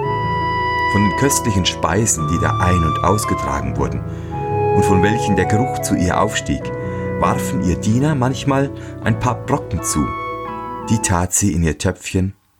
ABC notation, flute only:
X:1
M:3/4
L:1/8
Q:1/4=83
K:A
V:1 name="Flute"
b4- b z | d'3 =c' z2 | g3 f e2 | B4 z2 |
z2 c'2 b a |]